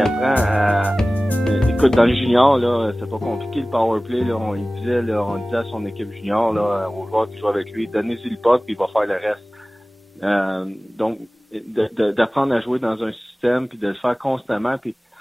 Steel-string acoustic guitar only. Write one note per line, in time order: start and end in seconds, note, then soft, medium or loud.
0.00 0.34 G2 medium
0.00 0.32 A3 medium
0.00 0.32 F#4 medium
0.00 0.33 A4 medium
0.05 0.32 D4 medium
0.35 2.23 G2 medium
0.35 2.20 A4 medium
0.68 1.61 F4 medium
0.98 2.20 A3 medium
1.31 1.93 C4 medium
1.63 2.21 F4 medium
1.94 2.25 C4 medium
2.25 4.19 G2 medium
2.25 3.22 A#4 medium
2.57 3.21 G4 soft
3.21 4.23 F4 soft
3.21 4.56 G4 soft
3.21 4.20 A#4 medium
4.20 6.48 G2 medium
4.20 5.29 A#4 medium
4.56 5.28 G4 soft
5.28 6.44 F4 soft
5.28 6.45 G4 soft
5.28 6.45 A#4 soft
6.49 10.53 G2 soft
6.55 10.58 G3 soft
6.60 10.63 F4 soft
6.64 7.79 G4 soft
6.70 7.85 A#4 soft
7.79 11.82 D5 soft
7.85 11.88 G5 soft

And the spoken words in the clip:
apprend à Écoute, dans le junior, là, c'est pas compliqué le power play. Là, on disait, on disait à son équipe junior, là, aux joueurs qui jouent avec lui, donnez-y le puck, puis il va faire le reste. Euh, donc, d'apprendre à jouer dans un système, puis de le faire constamment, puis